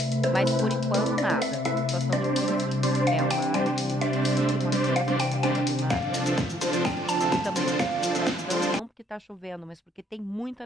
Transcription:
Already playing: C3 A3 B4 E5
0.12 closed hi-hat
0.23 A3 C4 E4 B4 C5 E5, closed hi-hat
0.35 closed hi-hat
0.47 open hi-hat
0.59 A3 C4 E4 B4 G5, closed hi-hat
0.71 closed hi-hat
0.83 closed hi-hat
0.94 A3 C4 E4 B4 D5, open hi-hat
1.06 closed hi-hat
1.18 D5, closed hi-hat
1.30 A3 C4 E4 B4 E5, closed hi-hat
1.42 E5, open hi-hat
1.53 closed hi-hat
1.65 A3 C4 E4 B4 E5, closed hi-hat
1.77 closed hi-hat
1.89 open hi-hat
2.01 closed hi-hat
2.12 G3 C4 D4 C5 D5, closed hi-hat
2.24 closed hi-hat
2.36 open hi-hat
2.48 G3 C4 D4 C5 E5, closed hi-hat
2.60 closed hi-hat
2.71 closed hi-hat
2.83 G3 C4 D4 C5 D5, open hi-hat
2.95 closed hi-hat
3.07 F5, closed hi-hat
3.19 G3 C4 D4 C5 D5, closed hi-hat
3.30 G5, open hi-hat
3.42 closed hi-hat
3.54 G3 C4 D4 C5 D5 G5, closed hi-hat
3.66 closed hi-hat
3.78 open hi-hat
3.90 closed hi-hat
4.01 G3 C4 D4 C5 D5 E5, closed hi-hat
4.13 closed hi-hat
4.25 open hi-hat
4.37 G3 C4 D4 C5 E5, closed hi-hat
4.49 closed hi-hat
4.61 closed hi-hat
4.72 G3 C4 D4 C5 D5, open hi-hat
4.84 closed hi-hat
4.96 F5, closed hi-hat
5.08 G3 C4 D4 C5 D5, closed hi-hat
5.20 G5, open hi-hat
5.31 closed hi-hat
5.43 G3 C4 D4 C5 D5 G5, closed hi-hat
5.55 closed hi-hat
5.67 open hi-hat
5.79 closed hi-hat
5.90 D2 F3 C4 D4 F4 A4 D5 F5, kick, snare, closed hi-hat, riser, shaker
6.02 closed hi-hat
6.14 open hi-hat, shaker
6.26 F3 C4 D4 A4 E5, closed hi-hat, shaker
6.38 kick, snare, closed hi-hat, shaker
6.50 closed hi-hat, shaker
6.61 F3 C4 D4 A4 C5, open hi-hat, shaker
6.73 closed hi-hat, shaker
6.85 G5, kick, snare, closed hi-hat, shaker
6.97 closed hi-hat
7.09 A5, open hi-hat, shaker
7.20 F3 C4 D4 A4 E5, closed hi-hat, shaker
7.32 A5, kick, snare, closed hi-hat, shaker
7.44 closed hi-hat, shaker
7.56 F3 C4 D4 A4 C5, open hi-hat, shaker
7.68 closed hi-hat, shaker
7.79 F5, kick, snare, closed hi-hat, shaker
7.91 closed hi-hat
8.03 open hi-hat, shaker
8.15 F3 C4 D4 A4 E5, closed hi-hat, shaker
8.27 kick, snare, closed hi-hat, shaker
8.39 closed hi-hat, shaker
8.50 F3 C4 D4 A4 C5, open hi-hat, shaker
8.62 closed hi-hat, shaker
8.74 G5, kick, snare, closed hi-hat, shaker

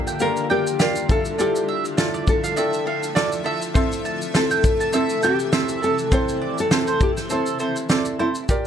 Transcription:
Already playing: D3 G3 A#3 F4 G4 A#4 D5 F5
0.02 A4
0.07 G5, shaker
0.20 A#3 F4 G4 A#4 D5 F5, shaker
0.36 shaker
0.50 F4 G4 A#4 D5 G5
0.67 shaker
0.79 F4 G4 A#4 D5 F5, snare, shaker
0.96 shaker
1.08 F3 A3 D4 E4 F4 A4 E5, kick, shaker
1.25 shaker
1.38 E4 F4 G4 A4 D5, shaker
1.56 shaker
1.68 E5
1.85 shaker
1.97 E4 F4 A4 D5, snare, shaker
2.14 D5, shaker
2.27 A4, kick, shaker
2.44 F5, shaker
2.56 D4 E4 F4 A4 D5 E5 G5, shaker
2.73 shaker
2.86 E4 F4 A4 F5
3.03 shaker
3.15 E4 F4 A4 D5, snare, shaker
3.32 shaker
3.44 E4 F4 A4 E5
3.62 shaker
3.74 C3 E3 C4 E4 A4 C5 E5, kick, shaker
3.92 shaker
4.05 A5, shaker
4.22 shaker
4.34 C4 E4 A4 C5, snare, shaker
4.51 G5, shaker
4.64 kick, shaker
4.80 A5, shaker
4.93 C4 E4 A4 C5 E5, shaker
5.09 shaker
5.23 C4 E4 G4 A4 G5, shaker
5.39 shaker
5.53 C4 E4 A4 C5 E5, snare, shaker
5.68 shaker
5.82 C4 E4 A4, shaker
5.98 shaker
6.11 C4 E4 A4 C5 G5, kick, shaker
6.28 shaker
6.42 D5
6.58 A4, shaker
6.71 C4 E4 A4 C5, snare, shaker
6.87 C5, shaker
7.00 G4, kick, shaker
7.17 C5, snare, shaker
7.29 C4 E4 A4 C5 E5, shaker
7.46 shaker
7.59 C4 E4 A4 C5, shaker
7.76 shaker
7.89 C4 E4 A4 C5 D5, snare, shaker
8.05 shaker
8.19 C4 E4 A4 C5
8.35 shaker
8.49 F4 G4 A#4 D5, kick, shaker

